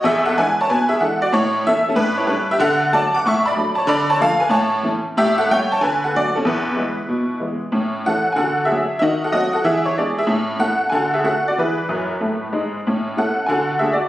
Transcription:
X:1
M:4/4
L:1/16
Q:"Swing" 1/4=187
K:A
V:1 name="Honky-tonk piano"
[Ge]2 [Af]2 [Bg]2 [ca]2 [Bg]2 [Ge]2 [Af]2 [Fd]2 | [Ec]4 [Ae]2 [CA]2 [DB]2 [Ec]2 [DB]2 [=Ge]2 | [Af]4 [da]2 [fd']2 [ec']2 [db]4 [ca]2 | [db]2 [ca]2 [A=f]2 [Bg]2 [ca]4 z4 |
[=Ge]2 [Af]2 [c=g]2 [ca]2 [B^g]2 [Af]2 [Fd]2 [CA]2 | [EB]12 z4 | z4 [Af]3 g [Af]3 [Ge]4 e | [F^d]2 [Af]2 [Fd]2 [Af]2 [Ge]2 [Ec]2 [G=d]2 [Ge]2 |
z4 [Af]3 g [Af]2 [Ge]2 [Af]2 [Fd]2 | [EB]12- [EB]2 z2 | z4 [Af]3 g [Af]3 [Ge]2 [Fd]2 z |]
V:2 name="Honky-tonk piano"
E,,4 [E,G,D]4 B,,4 [E,G,D]4 | A,,4 [E,A,C]4 A,,4 [=G,A,C]4 | D,4 [F,A,D]4 A,,4 [F,A,D]4 | D,4 [=F,A,D]4 A,,4 [E,A,C]4 |
A,,4 [=G,A,C]4 D,4 [F,A,D]4 | E,,4 [E,G,B,]4 B,,4 [E,G,B,]4 | [A,,C]4 [E,A,C]4 [D,F]4 [F,A,D]4 | ^D,4 [F,A,^B,]4 E,4 [G,=B,=D]4 |
[A,,C]4 [A,CE]4 [D,F]4 [A,CF]4 | [E,G]4 [F,,F,]4 [A,,A,]4 [G,,G,]4 | [A,,C]4 [A,CE]4 [D,F]4 [A,DF]4 |]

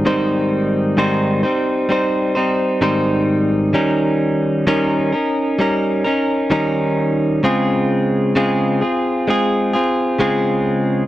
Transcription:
X:1
M:4/4
L:1/8
Q:1/4=65
K:Ab
V:1 name="Clean electric guitar"
[A,,E,G,CEc]2 [A,,E,G,CEc] [G,CEc] [G,CEc] [G,CEc] [A,,E,G,CEc]2 | [E,G,DEB]2 [E,G,DEB] [DEB] [G,DEB] [DEB] [E,G,DEB]2 | [D,A,CFA]2 [D,A,CFA] [CFA] [A,CFA] [CFA] [D,A,CFA]2 |]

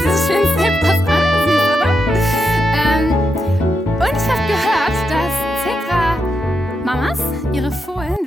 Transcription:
X:1
M:4/4
L:1/16
Q:1/4=117
K:A
V:1 name="Trumpet"
c4 e2 e2 d3 d3 B2 | A12 z2 A,2- | A,8 C6 B,2 | A,8 z8 |]
V:2 name="Upright piano"
[B,DEA]2 [B,DEA]2 [B,DEG]2 [B,DEA]2 [B,DEG]2 [B,DEG]2 [B,DEG]2 [B,DEG]2 | [A,CEA]2 [A,CEG]2 [A,CEA]2 [A,CEA]2 [A,CEG]2 [A,CEG]2 [A,CEF]2 [A,CEA]2 | [A,CEG]2 [A,CEG]2 [A,CEG]2 [A,CEG]2 [A,CEB]2 [A,CEG]2 [A,CEG]2 [A,CEF]2 | [A,B,DF]2 [A,B,DF]2 [A,B,DF]2 [A,B,DG]2 [A,B,DE]2 [A,B,DFd]2 f f [ea] d |]
V:3 name="Fingered electric bass" clef=bass
E,,2 z E,,3 F,,2 E,,3 G,,2 z F,, G,,, | A,,,2 z A,,,3 B,,,2 C,,2 z F,, E,, z A,,, B,,, | A,,,2 E,,2 z2 C,,4 B,,,3 z A,,, _B,,, | B,,,2 F,,,2 z2 D,,4 C,,3 z B,,, C,, |]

